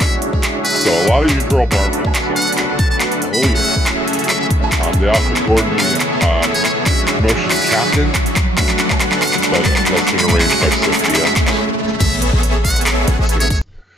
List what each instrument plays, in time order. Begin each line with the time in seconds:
Already playing: analog synth pad E4, riser
0.00 808-style bass E1, analog synth pad D3 F#3 C#5, felt piano G#3 C#4 D4 F#4, supersaw synth D4 F#4 G#4 C#5 E5, muted trumpet E5, kick, clap, closed hi-hat
0.22 closed hi-hat
0.31 808-style bass E1, felt piano G#3 D4 G#4 C#5, supersaw synth D4 F#4 G#4 C#5 E5, kick
0.43 clap, closed hi-hat
0.65 muted trumpet B4, closed hi-hat
0.70 closed hi-hat
0.76 closed hi-hat
0.81 closed hi-hat
0.86 clap, closed hi-hat
1.07 kick, closed hi-hat
1.29 kick, clap, closed hi-hat
1.40 closed hi-hat
1.50 analog synth pad F#3 A3 B3 F#4, kick, closed hi-hat
1.71 808-style bass B1, felt piano A3 C#4 D4 F#4, supersaw synth D4 F#4 A4 B4 F#5, muted trumpet E5, kick, clap, closed hi-hat
1.93 closed hi-hat
2.03 808-style bass B1, felt piano A3 D4 C#5, supersaw synth D4 F#4 A4 B4 F#5, kick
2.07 felt piano G#5
2.15 clap, closed hi-hat
2.36 muted trumpet F#5, closed hi-hat
2.42 closed hi-hat
2.47 closed hi-hat
2.52 closed hi-hat
2.58 clap, closed hi-hat
2.79 muted trumpet A5, kick, closed hi-hat
2.90 muted trumpet A5
3.00 clap, closed hi-hat
3.12 closed hi-hat
3.22 analog synth pad C#3 F#3 E4, closed hi-hat
3.33 muted trumpet B5
3.42 808-style bass A1, felt piano A3 C#4 E4 G#4, supersaw synth C#4 F#4 G#4 A4 E5, muted trumpet B5, kick, clap, closed hi-hat
3.55 muted trumpet F#5
3.65 closed hi-hat
3.74 808-style bass A1, felt piano A3 C#4 E4, supersaw synth C#4 F#4 G#4 A4 E5, kick
3.86 clap, closed hi-hat
4.08 closed hi-hat
4.13 closed hi-hat
4.19 closed hi-hat
4.24 closed hi-hat
4.29 muted trumpet E5, clap, closed hi-hat
4.40 muted trumpet E5
4.50 kick, closed hi-hat
4.60 felt piano A3 C#4 E4 G#5
4.72 kick, clap, closed hi-hat
4.83 closed hi-hat
4.93 kick, closed hi-hat
5.14 808-style bass A1, felt piano B3 C#4 E4 G#4, supersaw synth B3 G#4 A4 C#5 E5, analog synth pad B3, muted trumpet E5, kick, clap, closed hi-hat
5.36 clap, closed hi-hat
5.45 808-style bass A1, felt piano B3 C#4 E4, supersaw synth B3 G#4 A4 C#5 E5, kick
5.49 felt piano A3
5.58 clap, closed hi-hat
5.79 muted trumpet F#5, clap, open hi-hat
5.85 closed hi-hat
5.90 closed hi-hat
5.95 closed hi-hat
6.00 clap, closed hi-hat
6.22 kick, clap, closed hi-hat
6.43 clap, closed hi-hat
6.54 muted trumpet C#5, closed hi-hat
6.65 muted trumpet C#5, clap, closed hi-hat
6.85 808-style bass E1, analog synth pad D3 F#3 E4 C#5, felt piano G#3 C#4 D4 F#4, supersaw synth D4 F#4 G#4 C#5 E5, muted trumpet E5, kick, clap, closed hi-hat
7.08 clap, closed hi-hat
7.17 808-style bass E1, felt piano G#3 D4 C#5, supersaw synth D4 F#4 G#4 C#5 E5, kick
7.21 felt piano G#4
7.29 clap, closed hi-hat
7.50 muted trumpet B4, clap, open hi-hat
7.56 closed hi-hat
7.62 closed hi-hat
7.67 closed hi-hat
7.72 clap, closed hi-hat
7.93 kick, clap, closed hi-hat
8.15 kick, clap, closed hi-hat
8.26 closed hi-hat
8.36 analog synth pad D3 A3 B3 F#4, kick, clap, closed hi-hat
8.56 808-style bass B1, felt piano A3 C#4 D4 F#4, supersaw synth D4 F#4 A4 B4 F#5, muted trumpet E5, kick, clap, closed hi-hat
8.69 clap
8.79 clap, closed hi-hat
8.88 808-style bass B1, felt piano A3 D4 C#5 G#5, supersaw synth D4 F#4 A4 B4 F#5, kick, clap
9.00 clap, closed hi-hat
9.12 clap
9.22 muted trumpet F#5, clap, open hi-hat
9.28 closed hi-hat
9.33 clap, closed hi-hat
9.38 closed hi-hat
9.43 clap, closed hi-hat
9.55 clap
9.65 muted trumpet A5, kick, clap, closed hi-hat
9.76 muted trumpet A5, clap
9.86 clap, closed hi-hat
9.97 clap, closed hi-hat
10.08 analog synth pad E3 C#4 F#4, clap, closed hi-hat
10.19 muted trumpet B5, clap
10.28 808-style bass A1, felt piano A3 C#4 E4 G#4, supersaw synth C#4 F#4 G#4 A4 E5, muted trumpet B5, kick, clap, closed hi-hat
10.40 muted trumpet F#5, clap
10.50 clap, closed hi-hat
10.60 808-style bass A1, felt piano A3 C#4 E4, supersaw synth C#4 F#4 G#4 A4 E5, kick, clap
10.72 clap, closed hi-hat
10.83 clap
10.93 clap, open hi-hat
10.99 closed hi-hat
11.05 clap, closed hi-hat
11.10 closed hi-hat
11.14 muted trumpet E5, clap, closed hi-hat
11.26 muted trumpet E5, clap
11.36 808-style bass A1, supersaw synth C#4 F#4 G#4 A4 F#5, kick, clap, closed hi-hat
11.45 808-style bass A1, felt piano A3 C#4 E4, supersaw synth C#4 F#4 G#4 A4 C#5, clap
11.49 felt piano G#4
12.00 808-style bass A1, supersaw synth B3 G#4 A4 C#5 E5, synth arpeggio sound G#4, muted trumpet E5, kick, closed hi-hat, crash
12.22 synth arpeggio sound B4, closed hi-hat
12.33 808-style bass A1, supersaw synth B3 G#4 A4 C#5 E5, synth arpeggio sound G#4
12.43 synth arpeggio sound C#5, closed hi-hat
12.55 synth arpeggio sound G#4
12.65 muted trumpet F#5, kick, open hi-hat
12.70 closed hi-hat
12.76 synth arpeggio sound B4, closed hi-hat
12.81 closed hi-hat
12.86 synth arpeggio sound G#4, clap, closed hi-hat
12.97 synth arpeggio sound C#5
13.08 808-style bass A1, supersaw synth B3 G#4 A4 C#5 F#5, synth arpeggio sound G#4, closed hi-hat
13.19 808-style bass A1, supersaw synth B3 G#4 A4 C#5 E5, synth arpeggio sound G#4
13.29 synth arpeggio sound B4, closed hi-hat
13.40 synth arpeggio sound G#4, muted trumpet C#5, closed hi-hat
13.50 synth arpeggio sound C#5, muted trumpet C#5, kick, closed hi-hat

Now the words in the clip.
So a lot of your girl Barbara in this episode. Oh yeah. Um, they offer Gordon the um, promotion to captain, but uh, that's been arranged by Sofia um, behind the scenes.